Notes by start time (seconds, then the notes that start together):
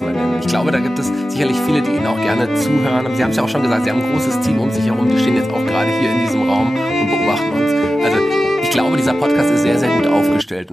Already playing: E3 G#3 C4
0.14 E3 B3
0.44 F3 B3
0.74 G3
1.05 D4
1.36 B3 G4
1.67 B4
1.85 D4
1.97 A2 E4
2.16 E4
2.28 A3
2.46 D4
2.60 C4
3.08 C4
3.22 A3 E4
3.55 B3
3.83 C4 E4
4.15 C5
4.30 B3
4.44 A2 A3
4.62 A3
4.75 A3
4.92 B3
5.07 C4
5.37 C5
5.53 C4
5.67 C4 E4
6.30 C4
6.59 C3
6.75 E4
6.90 D3 F4
7.07 F4
7.21 A3
7.38 E4
7.52 D4
7.83 A4
7.99 F4
8.14 F4 G4
8.29 G4
8.44 D4
8.60 F4
8.75 C4 F4
9.06 A4
9.22 D4
9.35 E3
9.66 G#3
9.85 E4
9.98 D4 E4
10.29 A4